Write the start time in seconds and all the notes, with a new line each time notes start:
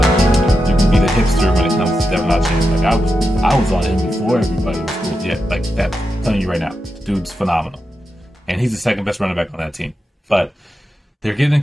Already playing: B4 D#6
0.02 B3 F#4 A4 C#5 E5, clap, low conga, shaker
0.16 F#1 B3 F#4 A4 C#5 G#5, high conga, shaker
0.34 closed hi-hat, low conga, shaker
0.46 E1 E3 E4 G#4 D#5 F#5, kick, shaker
0.65 shaker
0.79 high conga, low conga, shaker
0.92 E3 E4 G#4 D#5 F#5, kick, shaker
1.09 clap, shaker
1.25 high conga, shaker
1.37 B1 E3 E4 G#4 D#5 F#5, shaker
1.56 shaker
1.70 high conga, shaker
1.84 E3 E4 G#4 D#5 F#5, shaker
2.00 kick, shaker
2.16 high conga, shaker
2.29 F#1 E3 E4 G#4 D#5 F#5, shaker
2.46 clap, shaker
2.60 high conga, shaker
2.77 shaker
2.90 F#1 F#3 A3 E4 G#4 A4 F#5, shaker
3.07 shaker
3.21 high conga, low conga, shaker
3.35 F#3 E4 G#4 A4 F#5, kick, shaker
3.51 clap, shaker
3.67 high conga, shaker
3.80 C#2 F#3 E4 G#4 A4 F#5, shaker
3.98 shaker
4.11 high conga, shaker
4.26 F#3 E4 G#4 A4 F#5, shaker
4.42 kick, shaker
4.58 kick, high conga, shaker
4.72 F#3 E4 G#4 A4 E5, shaker
4.89 clap, shaker
5.02 high conga, shaker
5.20 shaker
5.33 A1 A3 C#4 E4 G#4 B4 C#5, kick, shaker
5.50 shaker
5.64 shaker
5.79 A3 E4 G#4 B4 C#5, kick, shaker
5.94 clap, shaker
6.10 shaker
6.23 E1 A3 E4 G#4 B4 C#5, shaker
6.41 shaker
6.55 shaker
6.70 A3 E4 G#4 B4 C#5, shaker
6.84 kick, shaker
7.00 E1, shaker
7.14 B3 F#4 A4 C#5 D#5, shaker
7.31 clap, shaker
7.44 E3 B3, shaker
7.61 shaker
7.75 B1 B3 F#4 A4 C#5 E5, shaker
7.92 shaker
8.06 shaker
8.21 B3 F#4 A4 C#5 E5, kick, shaker
8.36 clap, shaker
8.52 shaker
8.65 F#1 B3 F#4 A4 C#5 E5, shaker
8.83 shaker
8.97 shaker
9.10 B3 F#4 A4 C#5 E5, shaker
9.25 F#1 B3 F#4 A4 C#5 F#5, kick, shaker
9.43 kick, shaker
9.58 shaker
9.71 B3 F#4 A4 C#5 E5, clap, shaker
9.86 B3 F#4 A4 C#5 G#5, shaker
10.04 shaker